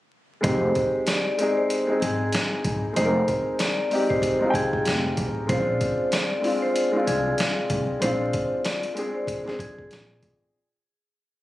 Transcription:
0.41 F1 G#3 C4 D#4 C5, kick, closed hi-hat
0.45 G4
0.75 kick, closed hi-hat
1.07 D5, snare, closed hi-hat
1.38 G#3 C4 D#4, closed hi-hat
1.43 G#4
1.57 C5
1.70 closed hi-hat
1.87 G#3 C4 D#4
1.91 G#4
2.01 G#1 G#4, closed hi-hat
2.33 snare, closed hi-hat
2.64 G#1, kick, closed hi-hat
2.93 F1 G#3 C4 D#4 C5, closed hi-hat
2.98 G#4
3.04 A#4
3.28 kick, closed hi-hat
3.59 D5, snare, closed hi-hat
3.90 G#3 C4 D#4, open hi-hat
3.95 G4
4.10 C5, kick
4.22 kick, closed hi-hat
4.39 G#3 C4 D#4, muted upright bass stroke
4.44 F4
4.50 C2 G5, kick
4.55 G#4, closed hi-hat
4.73 kick
4.85 F1, snare, closed hi-hat
5.17 A1, kick, closed hi-hat
5.47 A#1 G#3 C4 C#4 C5, kick, closed hi-hat
5.51 F4
5.56 D4
5.81 kick, closed hi-hat
6.12 D5, snare, closed hi-hat
6.40 G#3 C4 D4, open hi-hat
6.45 F4
6.62 C5
6.76 closed hi-hat
6.91 G#3 C4 D4
6.96 F4
7.07 C2 G#4, closed hi-hat
7.38 snare, closed hi-hat
7.70 C2, kick, closed hi-hat
8.00 A#1 G#3 C4 D4 C5, closed hi-hat
8.04 F4
8.33 kick, closed hi-hat
8.65 D5, snare, closed hi-hat
8.83 closed hi-hat
8.94 G#3 C4 D4, closed hi-hat
8.99 G#4
9.14 C5
9.27 kick, closed hi-hat
9.44 G#3 C4 D4, muted upright bass stroke
9.48 G#4, snare
9.59 F2 G#4, kick, closed hi-hat
9.79 kick
9.91 A#1, snare, closed hi-hat
10.23 A1, kick, closed hi-hat

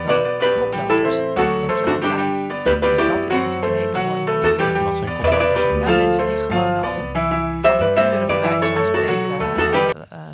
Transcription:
Already playing: B3 B4 D5
0.07 B1 B4 D5
0.24 B3 B4 D5
0.40 B3 G4 B4 D5
0.56 A1
0.72 G3 G4 G5
0.90 E4 A4
1.05 C4 C5 E5
1.36 D2 F#3 F#4 A4 F#5
1.69 A1 A3 A4 C5
1.84 G1 D4 F#4
2.01 G3 D4 G4 G5
2.18 G3 G4 G5
2.50 B3 B4 D5
2.65 D2 G4 B4
2.82 B3 G4 B4 D5
2.98 B3 E4 G4 B4 D5
3.13 F#2
3.30 F#3 C4 F#4 F#5
3.62 A3 A4 C5
3.94 B1 F#3 F#4 F#5
4.27 A3 A4 B4
4.41 E2 F#4 A4
4.58 G3 G4 B4 G5
4.75 G3 G4 G5
5.07 B3 B4 D5
5.21 E2 B4 D5
5.27 E5
5.32 B4 D5
5.39 B3 B4 D5
5.55 B3 G4 B4 D5
5.69 D2
5.86 F3 F4 A4 F5
6.19 A3 A4 C5
6.50 G1 F3 F4 F5
6.82 B1 B3 B4 D5
6.98 C2
7.15 E3 E4 E5
7.31 E3 E4 E5
7.63 G3 G4 B4 C5 E5
7.79 G2 B4 D5
7.96 G3 G4 B4 C5 E5
8.12 G3 G4 B4
8.27 F#2 B4 D5
8.44 E3 E4 E5
8.62 A4 C#5
8.76 A3 A4 C#5
8.94 F#4 A4
9.07 B1 F#3 F#4 F#5
9.39 D#2 A3 A4 B4
9.55 E2 F#4 A4
9.72 G3 G4 B4 G5
9.88 G3 G4 G5

